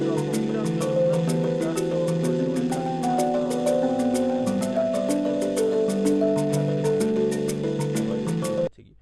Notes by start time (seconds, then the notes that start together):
Already playing: E4 F#4
0.01 E4 B4
0.17 D3, maracas
0.33 A3 E4, maracas
0.49 B4
0.65 E3, maracas
0.81 E3 C5, maracas
0.96 C5
1.13 E3 B4, maracas
1.28 B3 G4, maracas
1.44 G4 B4
1.61 E4, maracas
1.76 F#4 G4, maracas
1.91 F#4 C5
2.08 E3, maracas
2.23 B3 F#4, maracas
2.39 C4
2.56 B3, maracas
2.70 B3 G5, maracas
2.86 G5
3.03 B3 F#5, maracas
3.18 F#4 D5, maracas
3.34 D5 F#5
3.51 B4, maracas
3.66 C5 D5, maracas
3.82 C4 G5
3.99 B3, maracas
4.14 F#4 C5, maracas
4.30 G5
4.47 G3, maracas
4.61 G3 E5, maracas
4.77 E5
4.94 G3 D5, maracas
5.09 D4 B4, maracas
5.25 B4 D5
5.41 G4, maracas
5.57 A4 B4, maracas
5.72 A4 E5
5.88 G3, maracas
6.05 D4 A4, maracas
6.21 E5
6.36 D3, maracas
6.52 D3 B4, maracas
6.68 B4
6.84 D3 A4, maracas
7.00 A3 F#4, maracas
7.16 F#4 A4
7.32 D4, maracas
7.48 F#4, maracas
7.64 E4 B4
7.79 D3, maracas
7.95 A3 E4, maracas
8.11 B4
8.27 E3, maracas
8.42 E3 C5, maracas
8.58 C5